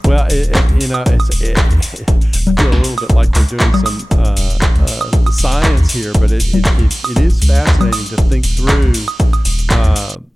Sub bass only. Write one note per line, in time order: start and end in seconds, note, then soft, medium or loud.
0.04 0.13 D#1 loud
0.30 0.61 D#1 loud
0.69 0.77 C#2 medium
1.32 1.63 D#1 medium
1.71 1.78 D#2 medium
2.08 2.17 D#1 medium
2.33 2.65 D#1 loud
2.72 2.80 C#2 medium
3.10 3.18 A#1 loud
3.23 3.31 D#1 medium
3.35 3.44 C#2 medium
4.11 4.20 D#1 loud
4.37 4.68 D#1 loud
4.76 4.83 C#2 medium
5.38 5.70 D#1 medium
5.77 5.85 D#2 loud
6.15 6.23 D#1 loud
6.40 6.71 D#1 loud
6.79 6.87 C#2 loud
7.16 7.33 D#1 medium
7.42 7.59 C#2 medium
7.67 7.76 D#2 medium
8.18 8.27 D#1 loud
8.44 8.75 D#1 loud
8.82 8.90 C#2 medium
9.45 9.76 D#1 medium
9.84 9.92 D#2 loud